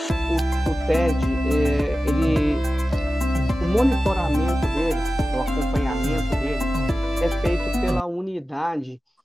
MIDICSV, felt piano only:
0, 0, Header, 1, 2, 480
1, 0, Start_track
1, 0, Key_signature, 0, "major"
1, 0, Tempo, 566038
1, 81, Time_signature, 4, 2, 24, 8
1, 6785, End_track
2, 0, Start_track
2, 0, Title_t, "Felt piano"
2, 0, Program_c, 0, 0
2, 83, Note_on_c, 0, 64, 90
2, 475, Note_off_c, 0, 64, 0
2, 560, Note_on_c, 0, 62, 83
2, 757, Note_off_c, 0, 62, 0
2, 799, Note_on_c, 0, 60, 84
2, 996, Note_off_c, 0, 60, 0
2, 1038, Note_on_c, 0, 60, 93
2, 1433, Note_off_c, 0, 60, 0
2, 1520, Note_on_c, 0, 62, 86
2, 1717, Note_off_c, 0, 62, 0
2, 1757, Note_on_c, 0, 60, 78
2, 1956, Note_off_c, 0, 60, 0
2, 1999, Note_on_c, 0, 64, 98
2, 2394, Note_off_c, 0, 64, 0
2, 2479, Note_on_c, 0, 62, 91
2, 2677, Note_off_c, 0, 62, 0
2, 2719, Note_on_c, 0, 60, 81
2, 2917, Note_off_c, 0, 60, 0
2, 2961, Note_on_c, 0, 60, 86
2, 3354, Note_off_c, 0, 60, 0
2, 3442, Note_on_c, 0, 62, 90
2, 3639, Note_off_c, 0, 62, 0
2, 3682, Note_on_c, 0, 60, 77
2, 3878, Note_off_c, 0, 60, 0
2, 3922, Note_on_c, 0, 64, 93
2, 4315, Note_off_c, 0, 64, 0
2, 4399, Note_on_c, 0, 62, 87
2, 4597, Note_off_c, 0, 62, 0
2, 4642, Note_on_c, 0, 60, 78
2, 4838, Note_off_c, 0, 60, 0
2, 4881, Note_on_c, 0, 60, 84
2, 5274, Note_off_c, 0, 60, 0
2, 5360, Note_on_c, 0, 62, 84
2, 5558, Note_off_c, 0, 62, 0
2, 5601, Note_on_c, 0, 60, 85
2, 5798, Note_off_c, 0, 60, 0
2, 5840, Note_on_c, 0, 64, 89
2, 6234, Note_off_c, 0, 64, 0
2, 6320, Note_on_c, 0, 62, 87
2, 6517, Note_off_c, 0, 62, 0
2, 6561, Note_on_c, 0, 59, 87
2, 6758, Note_off_c, 0, 59, 0
2, 6785, End_track
0, 0, End_of_file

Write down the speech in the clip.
o, o TED, é, ele o monitoramento dele, o acompanhamento dele, é feito pela unidade